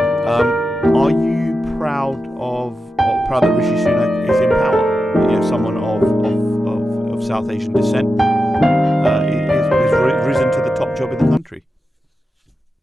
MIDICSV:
0, 0, Header, 1, 2, 480
1, 0, Start_track
1, 0, Key_signature, -3, "major"
1, 0, Tempo, 863309
1, 463, Time_signature, 6, 3, 24, 8
1, 6323, End_track
2, 0, Start_track
2, 0, Title_t, "Upright piano"
2, 0, Program_c, 0, 0
2, 0, Control_c, 0, 64, 127
2, 0, Note_on_c, 0, 51, 46
2, 0, Note_on_c, 0, 55, 42
2, 0, Note_on_c, 0, 62, 49
2, 0, Note_on_c, 0, 67, 60
2, 0, Note_on_c, 0, 70, 91
2, 0, Note_on_c, 0, 74, 81
2, 217, Note_off_c, 0, 70, 0
2, 217, Note_on_c, 0, 70, 74
2, 227, Note_off_c, 0, 74, 0
2, 462, Note_off_c, 0, 67, 0
2, 462, Note_on_c, 0, 52, 49
2, 462, Note_on_c, 0, 67, 70
2, 466, Note_on_c, 0, 58, 45
2, 467, Note_off_c, 0, 70, 0
2, 468, Note_on_c, 0, 64, 48
2, 469, Control_c, 0, 64, 0
2, 470, Note_off_c, 0, 51, 0
2, 471, Note_off_c, 0, 55, 0
2, 473, Note_off_c, 0, 62, 0
2, 558, Control_c, 0, 64, 127
2, 920, Note_off_c, 0, 67, 0
2, 1160, Note_off_c, 0, 52, 0
2, 1162, Note_off_c, 0, 58, 0
2, 1164, Note_off_c, 0, 64, 0
2, 1660, Note_on_c, 0, 79, 83
2, 1900, Note_on_c, 0, 53, 52
2, 1903, Note_on_c, 0, 75, 84
2, 1904, Note_on_c, 0, 57, 44
2, 1909, Note_off_c, 0, 79, 0
2, 1909, Note_on_c, 0, 63, 55
2, 1910, Control_c, 0, 64, 0
2, 2013, Control_c, 0, 64, 127
2, 2143, Note_on_c, 0, 74, 79
2, 2151, Note_off_c, 0, 75, 0
2, 2385, Note_on_c, 0, 72, 76
2, 2391, Note_off_c, 0, 74, 0
2, 2505, Note_on_c, 0, 70, 76
2, 2508, Note_off_c, 0, 72, 0
2, 2600, Note_off_c, 0, 53, 0
2, 2602, Note_off_c, 0, 57, 0
2, 2605, Note_off_c, 0, 63, 0
2, 2628, Note_off_c, 0, 70, 0
2, 2628, Note_on_c, 0, 69, 79
2, 2860, Note_on_c, 0, 53, 43
2, 2862, Note_on_c, 0, 57, 36
2, 2866, Note_on_c, 0, 63, 48
2, 2868, Note_on_c, 0, 67, 65
2, 2874, Note_off_c, 0, 69, 0
2, 3080, Note_off_c, 0, 53, 0
2, 3081, Note_off_c, 0, 57, 0
2, 3083, Note_off_c, 0, 63, 0
2, 3325, Note_off_c, 0, 67, 0
2, 3339, Note_on_c, 0, 46, 47
2, 3343, Note_on_c, 0, 56, 45
2, 3348, Note_on_c, 0, 63, 51
2, 3353, Control_c, 0, 64, 0
2, 3454, Control_c, 0, 64, 127
2, 4297, Note_off_c, 0, 46, 0
2, 4297, Note_off_c, 0, 56, 0
2, 4299, Note_off_c, 0, 63, 0
2, 4305, Note_on_c, 0, 46, 40
2, 4305, Note_on_c, 0, 56, 38
2, 4308, Note_on_c, 0, 63, 44
2, 4523, Note_off_c, 0, 46, 0
2, 4523, Note_off_c, 0, 56, 0
2, 4525, Note_off_c, 0, 63, 0
2, 4556, Note_on_c, 0, 79, 91
2, 4742, Note_off_c, 0, 79, 0
2, 4750, Note_on_c, 0, 79, 62
2, 4784, Note_on_c, 0, 51, 49
2, 4787, Note_off_c, 0, 79, 0
2, 4789, Note_on_c, 0, 55, 43
2, 4793, Note_on_c, 0, 60, 54
2, 4794, Control_c, 0, 64, 0
2, 4795, Note_on_c, 0, 77, 85
2, 4897, Control_c, 0, 64, 127
2, 5034, Note_on_c, 0, 75, 75
2, 5038, Note_off_c, 0, 77, 0
2, 5087, Note_off_c, 0, 75, 0
2, 5276, Note_on_c, 0, 74, 76
2, 5395, Note_off_c, 0, 74, 0
2, 5401, Note_on_c, 0, 72, 76
2, 5517, Note_off_c, 0, 72, 0
2, 5517, Note_on_c, 0, 70, 73
2, 5735, Note_off_c, 0, 70, 0
2, 5757, Note_on_c, 0, 72, 71
2, 6203, Note_off_c, 0, 51, 0
2, 6206, Note_off_c, 0, 55, 0
2, 6208, Note_off_c, 0, 60, 0
2, 6209, Note_off_c, 0, 72, 0
2, 6226, Note_on_c, 0, 48, 49
2, 6232, Control_c, 0, 64, 0
2, 6232, Note_on_c, 0, 51, 46
2, 6233, Note_on_c, 0, 58, 55
2, 6323, Note_off_c, 0, 48, 0
2, 6323, Note_off_c, 0, 51, 0
2, 6323, Note_off_c, 0, 58, 0
2, 6323, End_track
0, 0, End_of_file